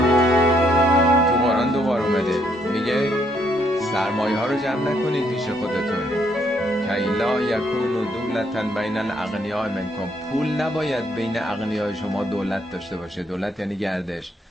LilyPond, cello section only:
\new Staff \with { instrumentName = "Cello section" } { \clef bass \time 4/4 \key e \major \tempo 4 = 124 fis'4 e'2 r4 | e,4 e,4 cis,4 cis,4 | a,4 a,4 b,4 b,4 | e,4 e,4 e,4 e,4 |
e,4 e,4 e,4 e,4 | e,1~ | e,1 | }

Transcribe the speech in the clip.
تو قرآن دوبار اومده. میگه سرمایه ها رو جمع نکنین پیش خودتون. کیلا یکون و دولتن بین الاغنیاء منکم. پول نباید بین اغنیای شما دولت داشته باشه. دولت یعنی گردش.